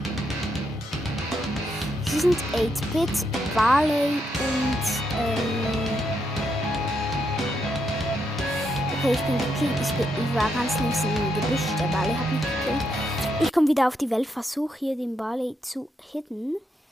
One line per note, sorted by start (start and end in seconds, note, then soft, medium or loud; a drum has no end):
0.05 0.17 C#1 medium
0.05 0.17 C#2 medium
0.05 0.18 G#2 medium
0.05 kick medium
0.18 0.30 C#1 medium
0.18 0.29 C#2 medium
0.18 0.30 G#2 medium
0.18 kick medium
0.30 0.42 C#1 medium
0.30 0.40 C#2 loud
0.30 0.41 G#2 loud
0.30 kick medium
0.30 china medium
0.42 0.55 C#1 medium
0.42 0.54 C#2 medium
0.42 0.54 G#2 medium
0.42 kick medium
0.55 0.79 C#1 medium
0.55 0.76 C#2 medium
0.55 0.76 G#2 medium
0.55 kick medium
0.81 china medium
0.92 1.06 C#1 medium
0.92 1.04 C#2 medium
0.92 1.05 G#2 medium
0.92 kick medium
1.06 1.18 C#1 medium
1.06 1.17 C#2 medium
1.06 1.17 G#2 medium
1.06 kick medium
1.18 1.43 E1 loud
1.18 1.43 E2 loud
1.18 1.43 B2 loud
1.18 1.43 E3 loud
1.18 kick medium
1.31 snare loud
1.31 china medium
1.43 1.56 C#1 medium
1.43 1.55 C#2 medium
1.43 1.54 G#2 medium
1.43 kick medium
1.56 1.80 G#1 medium
1.56 1.81 G#2 medium
1.56 1.81 D#3 loud
1.56 1.81 G#3 loud
1.56 kick medium
1.82 2.06 C#1 medium
1.82 2.02 C#2 medium
1.82 2.02 G#2 medium
1.82 kick medium
1.82 china medium
2.07 2.19 E1 loud
2.07 2.18 E2 medium
2.07 2.18 B2 loud
2.07 kick loud
2.18 2.32 C#1 medium
2.18 2.30 C#2 medium
2.18 2.30 G#2 medium
2.18 kick medium
2.31 2.56 C#1 loud
2.31 2.56 C#2 medium
2.31 2.56 G#2 medium
2.31 2.57 C#3 medium
2.31 kick loud
2.31 china medium
2.57 2.82 C#1 medium
2.57 2.78 C#2 medium
2.57 2.79 G#2 medium
2.57 kick loud
2.81 3.07 C#1 medium
2.81 3.03 C#2 medium
2.81 3.03 G#2 medium
2.81 kick medium
2.81 china medium
3.08 3.32 C#1 medium
3.08 3.28 C#2 medium
3.08 3.29 G#2 medium
3.08 kick medium
3.33 3.46 B1 loud
3.33 3.45 B2 medium
3.33 3.46 F#3 loud
3.33 snare loud
3.33 china medium
3.46 3.58 C#1 medium
3.46 3.58 C#2 medium
3.46 3.59 G#2 loud
3.46 kick loud
3.58 3.82 E1 loud
3.58 3.83 E2 medium
3.58 3.84 B2 loud
3.58 3.84 E3 loud
3.58 kick loud
3.85 4.09 A2 loud
3.85 4.09 E3 loud
3.85 4.10 A3 loud
4.09 4.34 C#2 medium
4.09 4.35 G#2 medium
4.09 4.35 C#3 medium
4.35 4.52 C#1 loud
4.35 4.44 C#2 medium
4.35 4.45 G#2 medium
4.35 8.35 C#3 medium
4.35 4.60 C#3 loud
4.35 8.35 G#3 medium
4.35 8.35 C#4 medium
4.35 8.35 E4 loud
4.35 4.60 C#5 loud
4.35 kick loud
4.35 crash loud
4.35 crash medium
4.44 4.52 C#2 medium
4.44 4.52 G#2 medium
4.52 4.58 C#2 medium
4.52 4.60 G#2 medium
4.59 4.78 C#1 loud
4.59 4.66 C#2 medium
4.59 4.67 G#2 medium
4.59 4.86 C#3 loud
4.59 4.87 G#5 loud
4.67 4.75 C#2 medium
4.67 4.75 G#2 medium
4.73 4.82 C#2 medium
4.73 4.83 G#2 medium
4.73 kick medium
4.83 4.90 C#2 medium
4.83 4.91 G#2 medium
4.83 5.11 C#3 loud
4.83 crash medium
4.87 5.04 C#1 medium
4.87 4.97 C#2 medium
4.87 4.98 G#2 medium
4.87 5.12 F#5 loud
4.97 5.05 C#2 medium
4.97 5.06 G#2 medium
5.05 5.13 C#2 medium
5.05 5.14 G#2 medium
5.11 5.28 C#1 medium
5.11 5.19 C#2 medium
5.11 5.21 G#2 medium
5.11 5.35 C#3 medium
5.11 5.38 E5 loud
5.11 kick medium
5.20 5.27 C#2 medium
5.20 5.28 G#2 medium
5.27 5.35 C#2 medium
5.27 5.36 G#2 medium
5.36 5.54 F#1 loud
5.36 5.42 C#2 medium
5.36 5.45 G#2 medium
5.36 5.60 C#3 loud
5.36 5.64 D#5 medium
5.36 snare loud
5.36 crash medium
5.43 5.50 C#2 medium
5.43 5.51 G#2 medium
5.50 5.58 C#2 medium
5.50 5.59 G#2 medium
5.58 5.65 C#2 medium
5.58 5.67 G#2 medium
5.58 5.86 C#3 loud
5.63 5.79 C#2 loud
5.63 5.73 C#2 medium
5.63 6.10 E5 medium
5.67 5.75 G#2 medium
5.74 5.81 C#2 medium
5.74 5.82 G#2 medium
5.74 kick medium
5.82 5.89 C#2 medium
5.82 5.90 G#2 medium
5.86 6.21 F#1 loud
5.86 5.97 C#2 medium
5.86 6.11 G#2 loud
5.86 6.11 C#3 medium
5.86 kick medium
5.86 crash medium
5.91 5.98 G#2 medium
5.98 6.04 C#2 medium
5.98 6.04 G#2 medium
5.98 kick medium
6.05 6.11 C#2 medium
6.05 6.12 G#2 medium
6.11 6.19 C#2 medium
6.11 6.20 G#2 medium
6.11 6.35 C#3 loud
6.20 6.26 C#2 medium
6.20 6.28 G#2 medium
6.27 6.34 C#2 medium
6.27 6.36 G#2 medium
6.36 6.54 C#1 loud
6.36 6.44 C#2 medium
6.36 6.45 G#2 medium
6.36 6.61 C#3 loud
6.36 6.65 E5 loud
6.36 kick loud
6.36 crash medium
6.44 6.51 C#2 medium
6.44 6.52 G#2 medium
6.52 6.58 C#2 medium
6.52 6.60 G#2 medium
6.59 6.66 C#2 medium
6.59 6.68 G#2 medium
6.59 6.86 C#3 loud
6.63 6.80 C#1 medium
6.63 6.74 C#2 medium
6.63 7.35 G#5 loud
6.68 6.75 G#2 medium
6.75 6.83 C#2 medium
6.75 6.83 G#2 medium
6.75 kick medium
6.83 6.91 C#2 medium
6.83 6.91 G#2 medium
6.83 7.11 C#3 loud
6.87 7.06 C#1 loud
6.87 6.98 C#2 medium
6.87 crash medium
6.92 6.99 G#2 medium
6.99 7.05 C#2 medium
6.99 7.07 G#2 medium
7.06 7.14 C#2 medium
7.06 7.14 G#2 medium
7.12 7.30 C#1 medium
7.12 7.22 C#2 medium
7.12 7.22 G#2 medium
7.12 7.37 C#3 loud
7.12 kick medium
7.22 7.29 C#2 medium
7.22 7.30 G#2 medium
7.30 7.37 C#2 medium
7.30 7.38 G#2 medium
7.38 7.56 F#1 loud
7.38 7.45 C#2 medium
7.38 7.46 G#2 medium
7.38 7.62 C#3 loud
7.38 7.64 F#5 loud
7.38 snare loud
7.38 crash medium
7.45 7.52 C#2 medium
7.45 7.54 G#2 medium
7.53 7.60 C#2 medium
7.53 7.61 G#2 medium
7.61 7.69 C#2 medium
7.61 7.80 C#2 loud
7.61 7.69 G#2 medium
7.61 7.87 C#3 loud
7.61 8.11 E5 medium
7.69 7.76 C#2 medium
7.69 7.76 G#2 medium
7.76 7.84 C#2 medium
7.76 7.84 G#2 medium
7.76 kick medium
7.84 7.91 C#2 medium
7.84 7.92 G#2 medium
7.84 8.12 C#3 loud
7.84 kick medium
7.89 8.23 E1 loud
7.89 7.99 C#2 medium
7.89 crash medium
7.93 7.99 G#2 medium
8.00 8.07 C#2 medium
8.00 8.07 G#2 medium
8.00 kick medium
8.08 8.15 C#2 medium
8.08 8.16 G#2 medium
8.12 8.23 C#2 medium
8.12 8.37 G#2 medium
8.12 8.37 C#3 medium
8.17 8.23 G#2 medium
8.23 8.31 C#2 medium
8.23 8.31 G#2 medium
8.31 8.38 C#2 medium
8.31 8.38 G#2 medium
8.38 8.56 F#1 loud
8.38 8.46 F#2 medium
8.38 8.46 C#3 medium
8.38 10.38 F#3 medium
8.38 8.63 F#3 loud
8.38 10.39 C#4 medium
8.38 10.39 G#4 medium
8.38 10.39 A4 loud
8.38 8.66 C#5 loud
8.38 kick loud
8.38 crash medium
8.46 8.54 F#2 medium
8.46 8.54 C#3 medium
8.54 8.62 F#2 medium
8.54 8.62 C#3 medium
8.62 8.81 F#1 loud
8.62 8.69 F#2 medium
8.62 8.69 C#3 medium
8.62 8.88 F#3 loud
8.62 8.89 G#5 loud
8.70 8.77 F#2 medium
8.70 8.77 C#3 medium
8.76 8.85 F#2 medium
8.76 8.85 C#3 medium
8.76 kick medium
8.85 8.93 F#2 medium
8.85 8.93 C#3 medium
8.85 crash medium
8.89 9.06 F#1 loud
8.89 9.13 F#3 loud
8.89 9.16 F#5 loud
8.93 9.00 F#2 medium
8.93 9.00 C#3 medium
9.01 9.08 F#2 medium
9.01 9.08 C#3 medium
9.09 9.17 F#2 medium
9.09 9.16 C#3 medium
9.14 9.31 F#1 loud
9.14 9.23 F#2 medium
9.14 9.24 C#3 medium
9.14 9.39 F#3 loud
9.14 9.41 E5 medium
9.14 kick medium
9.23 9.31 F#2 medium
9.23 9.32 C#3 medium
9.32 9.39 F#2 medium
9.32 9.39 C#3 medium
9.39 9.57 C2 loud
9.39 9.47 F#2 medium
9.39 9.48 C#3 medium
9.39 9.63 F#3 loud
9.39 9.65 D#5 loud
9.39 snare loud
9.39 crash medium
9.48 9.55 F#2 medium
9.48 9.54 C#3 medium
9.55 9.63 F#2 medium
9.55 9.63 C#3 medium
9.63 9.70 F#2 medium
9.63 9.82 F#2 medium
9.63 9.71 C#3 medium
9.63 9.88 F#3 loud
9.67 9.78 F#2 medium
9.67 10.01 E5 medium
9.71 9.78 C#3 medium
9.77 9.86 F#2 medium
9.77 9.86 C#3 medium
9.77 kick medium
9.87 10.24 A1 loud
9.87 9.93 F#2 medium
9.87 9.93 C#3 medium
9.87 10.14 F#3 loud
9.87 kick medium
9.87 crash medium
9.94 10.01 F#2 medium
9.94 10.01 C#3 medium
10.01 10.10 F#2 medium
10.01 10.09 C#3 medium
10.01 10.13 D#5 medium
10.01 kick medium
10.10 10.17 F#2 medium
10.10 10.18 C#3 medium
10.15 10.25 F#2 medium
10.15 10.25 C#3 medium
10.15 10.39 F#3 loud
10.25 10.32 F#2 medium
10.25 10.33 C#3 medium
10.32 10.40 F#2 medium
10.32 10.41 C#3 medium
10.40 10.58 G#1 loud
10.40 10.48 G#2 medium
10.40 10.49 D#3 medium
10.40 10.66 G#3 loud
10.40 10.65 G#3 loud
10.40 12.41 G#3 medium
10.40 12.41 D#4 medium
10.40 13.49 G#4 medium
10.40 12.41 C5 loud
10.40 10.68 D#5 loud
10.40 kick loud
10.40 crash medium
10.49 10.56 G#2 medium
10.49 10.56 D#3 medium
10.56 10.64 G#2 medium
10.56 10.64 D#3 medium
10.64 10.84 G#1 medium
10.64 10.72 G#2 medium
10.64 10.72 D#3 medium
10.64 10.91 G#3 loud
10.69 10.80 G#2 medium
10.69 10.80 D#3 medium
10.69 11.44 G#5 loud
10.78 10.87 G#2 medium
10.78 10.87 D#3 medium
10.78 kick medium
10.87 10.94 G#2 medium
10.87 10.95 D#3 medium
10.87 11.16 G#3 loud
10.87 crash medium
10.93 11.09 G#1 loud
10.93 11.02 G#2 medium
10.93 11.03 D#3 medium
11.03 11.10 G#2 medium
11.03 11.11 D#3 medium
11.11 11.18 G#2 medium
11.11 11.18 D#3 medium
11.16 11.34 G#1 loud
11.16 11.25 G#2 medium
11.16 11.26 D#3 medium
11.16 11.42 G#3 loud
11.16 kick medium
11.26 11.33 G#2 medium
11.26 11.34 D#3 medium
11.33 11.40 G#2 medium
11.33 11.42 D#3 medium
11.41 11.60 C#2 loud
11.41 11.48 G#2 medium
11.41 11.50 D#3 medium
11.41 11.66 G#3 loud
11.41 11.67 F#5 loud
11.41 snare loud
11.41 crash medium
11.49 11.56 G#2 medium
11.49 11.58 D#3 medium
11.57 11.64 G#2 medium
11.57 11.66 D#3 medium
11.64 11.72 G#2 medium
11.64 11.73 D#3 medium
11.64 11.92 G#3 loud
11.68 11.85 G#2 loud
11.68 11.79 G#2 medium
11.68 12.15 G#5 medium
11.73 11.81 D#3 medium
11.79 11.87 G#2 medium
11.79 11.89 D#3 medium
11.79 kick medium
11.88 12.26 D#1 loud
11.88 11.95 G#2 medium
11.88 11.96 D#3 medium
11.92 12.17 G#3 loud
11.92 kick medium
11.92 crash medium
11.96 12.03 G#2 medium
11.96 12.04 D#3 medium
12.04 12.11 G#2 medium
12.04 12.12 D#3 medium
12.04 kick medium
12.11 12.19 G#2 medium
12.11 12.19 D#3 medium
12.18 12.25 G#2 medium
12.18 12.27 D#3 medium
12.18 12.41 G#3 medium
12.26 12.33 G#2 medium
12.26 12.34 D#3 medium
12.34 12.42 G#2 medium
12.34 12.42 D#3 medium
12.41 12.60 C#1 loud
12.41 12.50 C#2 medium
12.41 12.51 G#2 medium
12.41 12.68 C#3 loud
12.41 12.67 C#3 loud
12.41 13.49 C#4 medium
12.41 12.69 C#5 loud
12.41 13.49 C#5 medium
12.41 13.49 E5 medium
12.41 kick loud
12.41 crash medium
12.51 12.57 C#2 soft
12.51 12.59 G#2 medium
12.58 12.65 C#2 medium
12.58 12.66 G#2 medium
12.65 12.72 C#2 medium
12.65 12.74 G#2 medium
12.65 12.93 C#3 loud
12.65 12.93 G#5 loud
12.70 12.86 C#1 loud
12.70 12.80 C#2 medium
12.74 12.81 G#2 medium
12.80 12.88 C#2 medium
12.80 12.89 G#2 medium
12.80 kick medium
12.89 12.96 C#2 medium
12.89 12.97 G#2 medium
12.93 13.12 C#1 loud
12.93 13.17 C#2 loud
12.93 13.18 C#3 loud
12.93 13.19 F#5 loud
12.93 crash medium
12.97 13.05 C#2 medium
12.97 13.05 G#2 medium
13.05 13.11 C#2 medium
13.05 13.13 G#2 medium
13.12 13.20 C#2 medium
13.12 13.21 G#2 medium
13.18 13.36 C#1 loud
13.18 13.27 C#2 medium
13.18 13.28 G#2 medium
13.18 13.42 C#3 medium
13.18 13.41 E5 loud
13.18 kick loud
13.28 13.35 C#2 medium
13.28 13.35 G#2 medium
13.35 13.43 C#2 medium
13.35 13.43 G#2 medium
13.42 13.49 F#1 loud
13.42 13.49 C#2 medium
13.42 13.49 G#2 medium
13.42 13.49 C#3 loud
13.42 13.49 D#5 loud
13.42 snare loud
13.42 crash medium